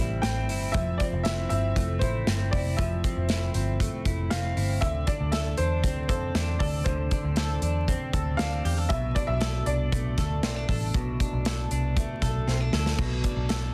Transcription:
Already playing: A1 A2 G3 C4
0.00 E4
0.22 A1 C4 G5, snare, closed hi-hat
0.49 G1 E4, open hi-hat
0.72 F1 F3 E5, kick, closed hi-hat
0.98 C4 D5, kick, closed hi-hat
1.13 F1
1.23 E4 E5, snare, closed hi-hat
1.49 G1 C4 E5, closed hi-hat
1.76 F1 A3, kick, closed hi-hat
1.99 A1 E4 C5, kick, closed hi-hat
2.27 G1 C4, snare, closed hi-hat
2.51 F1 E4 D5, kick, open hi-hat
2.77 F1 F3 E5, kick, closed hi-hat
3.04 C4, kick, closed hi-hat
3.17 F1
3.29 E4, snare, closed hi-hat
3.54 G1 C4, closed hi-hat
3.80 A3, kick, closed hi-hat
4.05 F1 E4, kick, closed hi-hat
4.30 F1 C4 F5, snare, closed hi-hat
4.57 G1 E4, open hi-hat
4.81 D2 D3 E5, kick, closed hi-hat
5.07 D4 D5, kick, closed hi-hat
5.21 D2
5.32 A4 E5, snare, closed hi-hat
5.58 E2 D4 C5, closed hi-hat
5.83 D2 C4, kick, closed hi-hat
6.09 F2 A4 C5, kick, closed hi-hat
6.35 E2 D4, snare, closed hi-hat
6.59 D2 A4 D5, kick, open hi-hat
6.84 D2 D3 C5, kick, closed hi-hat
7.11 D4, kick, closed hi-hat
7.24 D2
7.36 A4, snare, closed hi-hat
7.62 E2 D4, closed hi-hat
7.88 C4, kick, closed hi-hat
8.13 D2 A4, kick, closed hi-hat
8.37 D2 D4 F5, snare, closed hi-hat
8.65 E2 G4, open hi-hat
8.78 A4
8.89 B1 B2 E5, kick, closed hi-hat
9.15 D4 D5, kick, closed hi-hat
9.27 B1 E5
9.41 A4, snare, closed hi-hat
9.66 C2 D4 D5, closed hi-hat
9.92 B1 A3, kick, closed hi-hat
10.18 D2 A4, kick, snare, closed hi-hat
10.43 B1 C4, snare, closed hi-hat
10.56 D4
10.69 A1 A4, kick, open hi-hat
10.94 B1 B2, kick, closed hi-hat
11.20 D4, kick, closed hi-hat
11.33 B1
11.45 A4, snare, closed hi-hat
11.71 C2 D4, closed hi-hat
11.97 A3, kick, closed hi-hat
12.22 B1 A4, kick, snare, closed hi-hat
12.47 B1 C4, snare
12.61 D4
12.72 D2 A4, snare
12.86 snare
12.99 B1 B2, kick, crash
13.24 D4, kick, closed hi-hat
13.37 B1
13.49 A4, snare, closed hi-hat

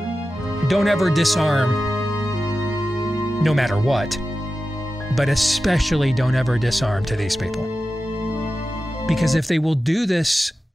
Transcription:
Already playing: F2 F5 G#5
0.05 A#3
0.36 G#1 G#2 C4 G#4 D#5 A#5 C6
0.71 C#4
1.05 D#4
1.71 C4
2.03 A#3
2.34 C4 F4
2.69 G#3
3.02 A#3
3.67 G#1 G#2 C4 F4 D#5 A#5 C6
4.35 D#4
5.00 G#6
6.64 G4
6.97 A1 A2 A4 E5 A5 C6
8.30 D4
8.94 C4 C5

